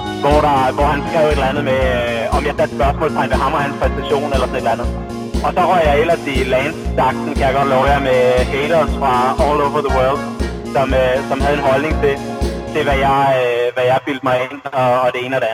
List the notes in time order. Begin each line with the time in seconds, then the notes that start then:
Already playing: C3 D#3 F#3 G#3 C4 F#4 F#5
0.05 G#2, muted clean electric guitar stroke, open hi-hat
0.19 C4 F#4 G#4 D#5
0.31 G#1, muted clean electric guitar stroke, kick, snare, closed hi-hat, tambourine
0.43 C4 F#4 G#4 D#5
0.56 G#2 C4 F#4 G#4 D#5, open hi-hat
0.68 G#2, muted clean electric guitar stroke
0.80 A#1 C#3 F3 G#3 A#3 F4 G#4 G#5, kick, closed hi-hat
0.94 A#3 C#4 G#4 C#5, muted clean electric guitar stroke
1.05 A#2 F4 G#4 C#5 F5, open hi-hat
1.20 muted clean electric guitar stroke
1.30 A#1 A#3 C#4 G#4 C#5, muted clean electric guitar stroke, kick, snare, tambourine
1.44 muted clean electric guitar stroke, high tom
1.56 A#2, mid tom
1.70 muted clean electric guitar stroke, floor tom
1.81 A#1 A#2 C3 G#3 A#3 C#4 F4 G#4 C5 F5, kick, closed hi-hat
1.87 C#3
1.95 muted clean electric guitar stroke
2.07 A#2, muted clean electric guitar stroke, open hi-hat
2.21 C#4 G#4 C5 F5
2.32 A#1, muted clean electric guitar stroke, kick, snare, closed hi-hat, tambourine
2.47 muted clean electric guitar stroke
2.58 A#2, open hi-hat
2.72 A#2, muted clean electric guitar stroke
2.82 A#1 G#3 F4 C#5, muted clean electric guitar stroke, kick, closed hi-hat
2.97 C#4 G#4 C5 F5
3.08 A#2 C#4 G#4 C5 F5, open hi-hat
3.22 muted clean electric guitar stroke
3.33 A#1, muted clean electric guitar stroke, kick, snare, closed hi-hat, tambourine
3.46 C#4 G#4 C5 F5
3.58 A#2 C#4 G#4 C5 F5, open hi-hat
3.72 muted clean electric guitar stroke
3.83 A#1 C3 G#3 A#3 C#4 F4 G#4 C5 F5, kick, closed hi-hat
3.89 C#3
3.97 muted clean electric guitar stroke
4.09 A#2, muted clean electric guitar stroke, open hi-hat
4.22 C#4 G#4 C5 F5
4.33 A#1, muted clean electric guitar stroke, kick, snare, closed hi-hat, tambourine
4.48 muted clean electric guitar stroke
4.59 A#2, open hi-hat
4.73 A#2, muted clean electric guitar stroke
4.84 A#1, muted clean electric guitar stroke, kick, closed hi-hat
4.97 C#4 G#4 C5 F5
5.09 A#2 C#4 G#4 C5 F5, open hi-hat
5.23 muted clean electric guitar stroke
5.34 A#1, kick, snare, closed hi-hat, tambourine
5.48 muted clean electric guitar stroke
5.60 A#2 C#4 G#4 C5 F5, open hi-hat
5.74 muted clean electric guitar stroke
5.83 A#1 C#3 G#3 A#3 C4 C#4 F4 G#4 C5, kick, closed hi-hat
5.87 F5
5.99 muted clean electric guitar stroke
6.10 A#2, muted clean electric guitar stroke, open hi-hat
6.22 C#4 G#4 C5 F5
6.34 A#1, kick, snare, closed hi-hat, tambourine
6.49 muted clean electric guitar stroke
6.60 A#2, open hi-hat
6.73 A#2, muted clean electric guitar stroke
6.85 A#1 C#4 C5 F5, muted clean electric guitar stroke, kick, closed hi-hat
6.99 C#4 G#4 C5 F5
7.10 A#2 C#4 G#4 C5 F5, open hi-hat
7.24 muted clean electric guitar stroke
7.35 A#1, muted clean electric guitar stroke, kick, snare, closed hi-hat, tambourine
7.49 C#4 G#4 C5 F5
7.60 A#2 C#4 G#4 C5 F5, open hi-hat
7.74 muted clean electric guitar stroke
7.85 A#1 C#3 G#3 A#3 C4 C#4 F4 G#4 C5 F5, kick, closed hi-hat
8.00 muted clean electric guitar stroke
8.12 A#2, muted clean electric guitar stroke, open hi-hat
8.25 C#4 G#4 C5 F5
8.36 A#1, muted clean electric guitar stroke, kick, snare, closed hi-hat, tambourine
8.51 muted clean electric guitar stroke
8.62 A#2, open hi-hat
8.76 A#2
8.88 A#1, muted clean electric guitar stroke, kick, closed hi-hat
9.01 C#4 G#4 C5 F5
9.13 A#2 C#4 G#4 C5 F5, open hi-hat
9.26 muted clean electric guitar stroke
9.38 A#1, kick, snare, closed hi-hat, tambourine
9.52 muted clean electric guitar stroke
9.63 A#2 C#4 G#4 C5 F5, open hi-hat
9.77 muted clean electric guitar stroke
9.87 A#1 C3 G#3 A#3 C#4 F4 G#4 A#4 C5 F5, kick, closed hi-hat
9.94 C#3
10.02 muted clean electric guitar stroke
10.14 A#2 C#4 C#5, muted clean electric guitar stroke, open hi-hat
10.27 C#4 G#4 C5 F5
10.39 A#1 A#3 A#4, muted clean electric guitar stroke, kick, snare, closed hi-hat, tambourine
10.53 muted clean electric guitar stroke
10.64 A#2 G#3 G#4, open hi-hat
10.78 A#2
10.90 A#1 F4 C#5 G#5, muted clean electric guitar stroke, kick, closed hi-hat
11.03 C#4 G#4 C5 F5
11.15 A#2 A#3 C#4 G#4 A#4 C5 F5, open hi-hat
11.29 muted clean electric guitar stroke
11.40 A#1, muted clean electric guitar stroke, kick, snare, closed hi-hat, tambourine
11.54 A#3 C#4 G#4 A#4 C5 F5
11.66 A#2 C#4 G#4 C5 F5, open hi-hat
11.79 muted clean electric guitar stroke
11.89 A#1 C3 C#3 G#3 A#3 C#4 D#4 G#4 C5 F5, kick, closed hi-hat
11.98 F4
12.03 muted clean electric guitar stroke
12.15 A#2, muted clean electric guitar stroke, open hi-hat
12.29 C#4 G#4 C5 F5
12.41 A#1, muted clean electric guitar stroke, kick, snare, closed hi-hat, tambourine
12.54 muted clean electric guitar stroke
12.67 A#2, open hi-hat
12.80 A#2
12.91 A#1, muted clean electric guitar stroke, kick, closed hi-hat
13.05 C#4 G#4 C5 F5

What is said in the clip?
hvor, der, hvor han skrev et eller andet med, øh, om jeg satte spørgsmålstegn ved ham og hans præstation eller sådan et eller andet. Og så røg jeg ellers i Lance-dakten, kan jeg godt love jer, med haters fra all over the world, som, øh, som havde en holdning til, til, hvad jeg, øh, hvad jeg bildte mig ind, og, og det ene og det